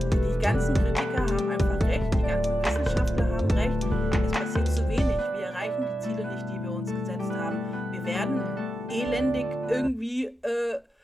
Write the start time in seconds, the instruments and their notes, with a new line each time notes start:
Already playing: 808-style bass E1, analog synth pad B2 E3 G4, harp A3 B3 D4 E4 A4 B4 D5 E5
0.01 closed hi-hat
0.12 808-style bass E1, harp A3 A4, soft synth lead B4, kick, closed hi-hat
0.43 808-style bass B2, harp G3 G4, closed hi-hat
0.54 808-style bass E1, harp B3 B4, soft synth lead A4
0.75 808-style bass E1, harp A3 A4, kick, closed hi-hat
0.96 harp B3 B4, clap, closed hi-hat
1.17 808-style bass E1, soft synth lead G4, cross-stick
1.28 harp A3 A4, closed hi-hat
1.39 harp G3 G4, closed hi-hat
1.60 808-style bass E1, harp B3 B4, kick, closed hi-hat
1.81 808-style bass D1, analog synth pad D3 A3 F4, harp A3 A4, soft synth lead E5, kick, closed hi-hat
2.02 808-style bass D1
2.12 808-style bass D1, harp C4 C5, kick, closed hi-hat
2.23 harp D4 D5, soft synth lead D5
2.44 harp D4 D5, closed hi-hat
2.65 808-style bass D2, harp A3 A4, clap, closed hi-hat
2.76 cross-stick
2.86 808-style bass D1, harp B3 B4, soft synth lead C5, cross-stick
2.97 808-style bass D1, kick, closed hi-hat
3.08 closed hi-hat
3.18 808-style bass D1, kick
3.39 808-style bass A2, closed hi-hat
3.50 808-style bass D1, harp A3 A4, soft synth lead B4, kick, closed hi-hat
3.81 808-style bass F1, harp G3 G4, closed hi-hat
3.91 808-style bass D1, harp B3 B4, soft synth lead A4
4.13 808-style bass D1, harp A3 A4, kick, clap, closed hi-hat
4.34 harp B3 B4, clap, closed hi-hat
4.55 808-style bass D2, harp C4 C5, soft synth lead B4, cross-stick
4.66 closed hi-hat
4.77 soft synth lead C5, closed hi-hat
4.87 808-style bass F1
4.98 808-style bass D1, harp D4 D5, soft synth lead D5, kick, open hi-hat
5.19 analog synth pad B2 G3 E4, harp B3 B4
5.51 harp D4 D5
5.61 harp E4 E5
5.81 harp E4 E5
6.03 harp A3 A4
6.24 harp B3 B4
6.88 harp A3 A4
7.19 harp G3 G4
7.30 harp B3 B4
7.51 harp A3 A4
7.73 harp B3 B4
8.04 harp A3 A4
8.15 harp G3 G4
8.36 harp B3 B4
8.57 analog synth pad D3 A3 F4, harp A3 A4
8.88 harp C4 C5
9.00 harp D4 D5
9.19 harp D4 D5
9.41 harp A3 A4
9.63 harp B3 B4